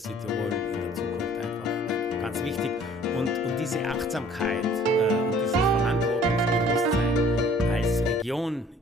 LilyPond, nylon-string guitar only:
\new Staff \with { instrumentName = "Nylon-string guitar" } { \time 6/8 \key bes \major \tempo 4. = 87 bes,8 <bes d' f'>8 <bes d' f'>8 f,8 <bes d' f'>8 <bes d' f'>8 | bes,8 <bes d' f'>8 <bes d' f'>8 f,8 <bes d' f'>8 <bes d' f'>8 | f,8 <bes c' f'>8 <bes c' f'>8 c8 <bes c' f'>8 <bes c' f'>8 | f,8 <a c' f'>8 <a c' f'>8 c8 <a c' f' f''>8 <a c' f' c''>8 |
bes8 <f' bes' d''>8 <f' bes' d''>8 f8 <f' bes' d''>8 <f' bes' d''>8 | bes8 <f' bes' d''>8 <f' bes' d''>8 f8 <f' bes' d''>8 <f' bes' d''>8 | }